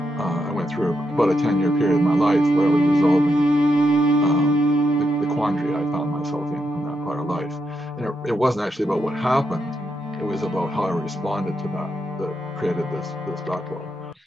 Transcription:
Already playing: duduk D3, cello A#3
0.53 cello A3
1.11 cello D4
8.76 duduk D3, cello A3
9.60 cello A#3
9.68 cello A3
9.79 cello G3
9.88 cello A3
9.98 cello A3
11.13 cello G3
12.28 cello F3

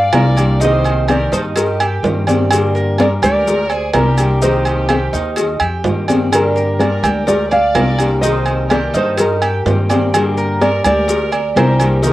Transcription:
Already playing: cuban tres D5, violin section D5, nylon-string guitar F5
0.13 upright bass C2, steel-string acoustic guitar G3 A#3 D4 G4, cuban tres A#4, cowbell, high conga, low timbale, low agogo, maracas
0.37 steel-string acoustic guitar G3 A#3 D4 G4, cowbell, high conga, low agogo, maracas
0.60 steel-string acoustic guitar C3 D#3 A#3 C4 G4, cuban tres D#4, violin section C5, cowbell, high conga, maracas
0.64 nylon-string guitar D#5
0.84 cowbell, high conga, low agogo, maracas
1.08 steel-string acoustic guitar D#3 A#3 C4 G4, cuban tres G4, violin section A#4, nylon-string guitar D5, cowbell, high conga, low timbale, low agogo, maracas
1.32 upright bass G2, cuban tres D#4, violin section A4, nylon-string guitar C5, cowbell, maracas
1.56 violin section G4, nylon-string guitar A#4, muted steel-string acoustic guitar stroke, cowbell, high conga, low agogo, maracas
1.80 cuban tres G4, high conga, low agogo, maracas
2.03 upright bass G2, steel-string acoustic guitar D#3 A#3 C4 G4, cowbell, high conga, low timbale, maracas
2.27 steel-string acoustic guitar D#3 A#3 C4 G4, cuban tres D5, cowbell, high conga, low agogo, maracas
2.51 steel-string acoustic guitar D3 G3 A#3 D4 G4, cowbell, high conga, low agogo, maracas
2.75 cuban tres A#4, high conga, maracas
2.98 steel-string acoustic guitar G3 A#3 D4 G4, violin section A#4, nylon-string guitar D5, cowbell, high conga, low timbale, low agogo, maracas
3.22 upright bass D2, cuban tres G4, violin section A#4, nylon-string guitar D5, high conga, low conga, low agogo, maracas
3.47 muted steel-string acoustic guitar stroke, cowbell, high conga, low conga, maracas
3.70 cuban tres D5, high conga, low agogo, maracas
3.74 violin section G#4, nylon-string guitar C5
3.94 upright bass C2, steel-string acoustic guitar G3 A#3 D4 G4, violin section G4, cuban tres A#4, nylon-string guitar A#4, cowbell, high conga, low timbale, low agogo, maracas
4.18 steel-string acoustic guitar G3 A#3 D4 G4, cowbell, high conga, low agogo, maracas
4.42 steel-string acoustic guitar C3 D#3 A#3 C4 G4, cuban tres D#4, violin section G4, nylon-string guitar C5, cowbell, high conga, maracas
4.65 cowbell, high conga, low agogo, maracas
4.89 steel-string acoustic guitar D#3 A#3 C4 G4, cuban tres G4, cowbell, high conga, low timbale, low agogo, maracas
5.13 upright bass D#2, cuban tres D#4, cowbell, maracas
5.36 muted steel-string acoustic guitar stroke, cowbell, high conga, low agogo, maracas
5.60 upright bass F2, cuban tres G4, high conga, low agogo, maracas
5.84 upright bass G2, steel-string acoustic guitar D#3 A#3 C4 G4, cowbell, high conga, low timbale, maracas
6.08 steel-string acoustic guitar D#3 A#3 C4 G4, cuban tres D5, cowbell, high conga, low agogo, maracas
6.31 steel-string acoustic guitar D3 G3 A#3 D4 G4, violin section G4, nylon-string guitar A#4, cowbell, high conga, low agogo, maracas
6.56 cuban tres A#4, high conga, maracas
6.78 steel-string acoustic guitar G3 A#3, violin section A#4, nylon-string guitar D5, cowbell, high conga, low timbale, low agogo, maracas
6.82 steel-string acoustic guitar D4 G4
7.03 upright bass D2, cuban tres G4, high conga, low conga, low agogo, maracas
7.26 violin section A#4, nylon-string guitar D5, muted steel-string acoustic guitar stroke, cowbell, high conga, low conga, maracas
7.50 violin section D5, cuban tres D5, nylon-string guitar F5, high conga, low agogo, maracas
7.75 upright bass C2, steel-string acoustic guitar G3 A#3 D4 G4, cuban tres A#4, cowbell, high conga, low timbale, low agogo, maracas
7.99 steel-string acoustic guitar G3 A#3 D4 G4, cowbell, high conga, low agogo, maracas
8.20 steel-string acoustic guitar C3 D#3, cuban tres D#4, violin section C5, nylon-string guitar D#5, cowbell, high conga, maracas
8.25 steel-string acoustic guitar A#3 C4 G4
8.46 cowbell, high conga, low agogo, maracas
8.69 steel-string acoustic guitar D#3 A#3 C4 G4, cuban tres G4, violin section A#4, nylon-string guitar D5, cowbell, high conga, low timbale, low agogo, maracas
8.93 upright bass G2, cuban tres D#4, violin section A4, nylon-string guitar C5, cowbell, maracas
9.17 violin section G4, nylon-string guitar A#4, muted steel-string acoustic guitar stroke, cowbell, high conga, low agogo, maracas
9.42 cuban tres G4, high conga, low agogo, maracas
9.65 upright bass G2, steel-string acoustic guitar D#3 A#3 C4 G4, cowbell, high conga, low timbale, maracas
9.89 steel-string acoustic guitar D#3 A#3 C4 G4, cuban tres D5, cowbell, high conga, low agogo, maracas
10.14 steel-string acoustic guitar D3 G3 A#3 D4 G4, cowbell, high conga, low agogo, maracas
10.37 cuban tres A#4, high conga, maracas
10.61 steel-string acoustic guitar G3 A#3 D4 G4, violin section A#4, nylon-string guitar D5, cowbell, high conga, low timbale, low agogo, maracas
10.84 upright bass D2, cuban tres G4, violin section A#4, nylon-string guitar D5, high conga, low conga, low agogo, maracas
11.08 muted steel-string acoustic guitar stroke, cowbell, high conga, maracas
11.32 cuban tres D5, high conga, low agogo, maracas
11.56 upright bass C2, steel-string acoustic guitar G3 A#3 D4 G4, violin section G4, cuban tres A#4, nylon-string guitar C5, cowbell, high conga, low timbale, low agogo, maracas
11.80 steel-string acoustic guitar G3 A#3 D4 G4, cowbell, high conga, low agogo, maracas
12.03 steel-string acoustic guitar C3 D#3 A#3 C4 G4, cuban tres D#4, violin section G4, nylon-string guitar A#4, cowbell, high conga, maracas

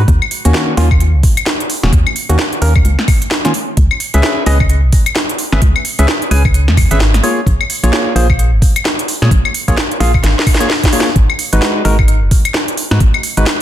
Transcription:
0.08 fm bass D#2, kick, closed hi-hat
0.22 claves
0.31 open hi-hat
0.45 fm bass D#2, synth stab D#3 A#3 C#4 F#4, closed hi-hat
0.54 snare
0.77 fm bass D#2, synth stab D#3 A#3 C#4 F4, snare, open hi-hat
0.91 kick, claves
1.00 closed hi-hat
1.14 fm bass C#2
1.23 kick, open hi-hat
1.37 closed hi-hat, claves
1.46 snare
1.60 closed hi-hat
1.70 open hi-hat
1.83 fm bass D#1, synth stab D#3 A#3 C#4 F#4, snare
1.93 fm bass D#2, kick, closed hi-hat
2.07 claves
2.16 open hi-hat
2.29 fm bass D#2, synth stab D#3 A#3 C#4 F#4, closed hi-hat
2.39 snare
2.53 closed hi-hat
2.62 fm bass D#2, synth stab D#3 A#3 C#4 A#4, open hi-hat
2.76 kick, claves
2.85 fm bass C#2, closed hi-hat
2.99 snare
3.08 kick, open hi-hat, claves
3.22 closed hi-hat
3.31 snare
3.45 synth stab D#3 A#3 C#4 F4, snare, closed hi-hat
3.54 open hi-hat
3.77 fm bass C#2, kick, closed hi-hat
3.91 claves
4.00 open hi-hat
4.14 fm bass C#2, synth stab C#4 G#4 B4 E5, closed hi-hat
4.23 snare
4.46 fm bass C#2, synth stab C#4 G#4 B4 D#5, snare, open hi-hat
4.60 kick, claves
4.69 closed hi-hat
4.83 fm bass B1
4.92 kick, open hi-hat
5.06 closed hi-hat, claves
5.16 snare
5.29 closed hi-hat
5.38 open hi-hat
5.52 fm bass G#1, synth stab C#4 G#4 B4 E5, snare
5.62 fm bass C#2, kick, closed hi-hat
5.76 claves
5.85 open hi-hat
5.99 fm bass C#2, synth stab C#4 G#4 B4 E5, closed hi-hat
6.08 snare
6.22 closed hi-hat
6.31 fm bass C#2, synth stab C#4 G#4 B4 G#5, open hi-hat
6.45 kick, claves
6.54 closed hi-hat
6.68 fm bass E2, snare
6.77 kick, open hi-hat, claves
6.91 fm bass G#1, synth stab C#4 G#4 B4 E5, closed hi-hat
7.00 snare
7.14 snare, closed hi-hat
7.23 synth stab A#3 F4 G#4 C#5, open hi-hat
7.46 fm bass A#1, kick, closed hi-hat
7.61 claves
7.70 open hi-hat
7.83 fm bass A#1, synth stab A#3 F4 G#4 C#5, closed hi-hat
7.93 snare
8.16 fm bass A#1, synth stab A#3 F4 G#4 C5, open hi-hat
8.30 kick, claves
8.39 closed hi-hat
8.53 fm bass G#1
8.62 kick, open hi-hat
8.76 closed hi-hat, claves
8.85 snare
8.99 closed hi-hat
9.08 open hi-hat
9.22 fm bass A#2, synth stab A#3 F4 G#4 C#5, snare
9.31 fm bass A#1, kick, closed hi-hat
9.45 claves
9.54 open hi-hat
9.68 fm bass A#1, synth stab A#3 F4 G#4 C#5, kick, closed hi-hat
9.77 snare
9.91 closed hi-hat
10.00 fm bass A#1, synth stab A#3 F4 G#4 F5, snare, open hi-hat
10.14 kick, claves
10.23 fm bass G#1, snare, closed hi-hat
10.39 snare
10.47 kick, open hi-hat, claves
10.54 snare
10.60 synth stab A#3 F4 G#4 C#5, closed hi-hat
10.70 snare
10.83 kick, snare, closed hi-hat
10.93 synth stab A#3 F4 G#4 C#5, open hi-hat
11.00 snare
11.16 fm bass G#1, kick, closed hi-hat
11.30 claves
11.39 open hi-hat
11.53 fm bass G#1, synth stab G#3 D#4 F#4 B4, closed hi-hat
11.62 snare
11.85 fm bass G#1, synth stab G#3 D#4 F#4 A#4, snare, open hi-hat
11.99 kick, claves
12.08 closed hi-hat
12.22 fm bass F#1
12.31 kick, open hi-hat
12.45 closed hi-hat, claves
12.54 snare
12.68 closed hi-hat
12.77 open hi-hat
12.91 fm bass G#2, synth stab G#3 D#4 F#4 B4, snare
13.00 fm bass G#1, kick, closed hi-hat
13.14 claves
13.23 open hi-hat
13.37 fm bass G#1, synth stab G#3 D#4 F#4 B4, closed hi-hat
13.46 snare

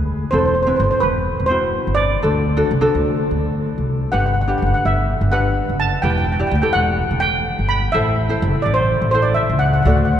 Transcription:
Already playing: upright bass D2
0.31 upright bass E1, ukulele C4 E4 A4, steel pan C5
0.38 steel pan C5
0.46 steel pan C5
0.55 steel pan C5
0.63 ukulele C4, steel pan C5
0.67 ukulele E4 B4, steel pan C5
0.76 upright bass G1, steel pan C5
0.83 steel pan C5
0.91 steel pan C5
1.00 upright bass E1, steel pan B4
1.40 upright bass E1
1.46 ukulele C4, steel pan C5
1.50 ukulele E4 F#4
1.87 upright bass G1
1.95 steel pan D5
2.22 upright bass D2, ukulele D4 F#4 A4
2.57 ukulele D4 F#4 A4
2.71 upright bass C2
2.81 ukulele D4 F#4 A4
2.95 upright bass D2
3.31 upright bass D2
3.78 upright bass C2
4.12 upright bass G1, ukulele D4 G4 B4, steel pan F#5
4.19 steel pan F#5
4.26 steel pan F#5
4.34 steel pan F#5
4.41 steel pan F#5
4.48 ukulele D4 G4 B4, steel pan F#5
4.58 steel pan F#5
4.62 upright bass F#1, steel pan F#5
4.74 steel pan F#5
4.85 upright bass G1, steel pan E5
5.21 upright bass G1
5.32 ukulele D4 G4 B4, steel pan F#5
5.69 upright bass F#1
5.80 steel pan A5
6.02 upright bass E1, ukulele E4 G4 B4, steel pan G5
6.10 steel pan G5
6.18 steel pan G5
6.25 steel pan G5
6.32 steel pan G5
6.39 ukulele E4 G4 D5, steel pan G5
6.47 steel pan G5
6.51 upright bass D2
6.55 steel pan G5
6.62 ukulele E4 G4 A4, steel pan G5
6.73 upright bass E1, steel pan F#5
7.11 upright bass E1
7.20 steel pan G5
7.59 upright bass G1
7.69 steel pan B5
7.92 upright bass A1, ukulele E4 A4 C5, steel pan E5
8.29 ukulele E4 A4 C5
8.42 upright bass F#1
8.62 upright bass A1, steel pan D5
8.74 steel pan C5
9.02 upright bass A1
9.11 ukulele E4 A4 C5, steel pan C5
9.22 steel pan D5
9.34 steel pan E5
9.49 upright bass C#2
9.59 steel pan F#5
9.66 steel pan F#5
9.73 steel pan F#5
9.82 upright bass D2, ukulele F#4, steel pan F#5
9.86 ukulele A4 D5, steel pan F#5
9.97 steel pan F#5
10.05 steel pan F#5
10.13 steel pan F#5

